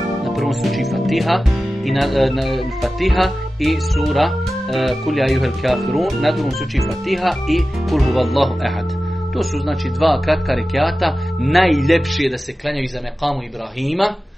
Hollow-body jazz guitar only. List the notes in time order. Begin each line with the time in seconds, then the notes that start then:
Already playing: F3 A#3 D4
1.46 G3 C4 E4
2.00 G3 C4 E4
3.09 G3 C4 E4
4.73 G3 C4 E4
5.70 G3 A#3 F4 A4
6.11 G3 A#3 F4
6.77 G3 C4 E4
7.73 G3 A#3 F4
7.99 F3 A3 D#4 G4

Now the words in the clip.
na prvom se uči Fatiha i na, e, na Fatiha i sura uh, Kul ja kafirun, na drugom se uči Fatiha i Kul huvallahu ehad. To su znači dva kratka rekiata, najljepše je da se klanjaju za mekamu Ibrahima,